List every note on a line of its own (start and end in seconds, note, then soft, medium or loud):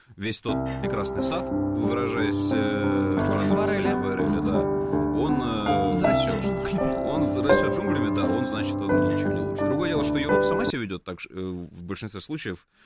0.48 1.81 C2 soft
0.83 1.37 G3 soft
1.18 1.72 C4 soft
1.51 2.04 G2 soft
1.83 2.37 G3 soft
2.17 2.71 G2 soft
2.51 3.05 C4 soft
2.84 3.18 G2 soft
3.17 4.51 G1 soft
3.50 4.05 G3 soft
3.85 4.41 B3 soft
4.19 4.77 D2 soft
4.54 5.14 G3 soft
4.93 5.53 D2 soft
5.29 5.92 B3 soft
5.66 6.07 D2 soft
5.66 6.06 F5 soft
6.04 7.48 C2 soft
6.04 6.79 E5 soft
6.44 7.02 G3 soft
6.78 7.38 C4 soft
6.78 7.51 D5 soft
7.15 7.73 G2 soft
7.49 8.09 G3 soft
7.49 8.91 C5 soft
7.87 8.44 G2 soft
8.23 8.78 C4 soft
8.58 8.92 G2 soft
8.89 10.27 G1 soft
8.89 9.60 B4 soft
9.25 9.82 G3 soft
9.59 10.17 D4 soft
9.59 10.30 D5 soft
9.95 10.53 D2 soft
10.29 10.70 G3 soft
10.29 10.70 B4 soft
10.67 10.70 D2 soft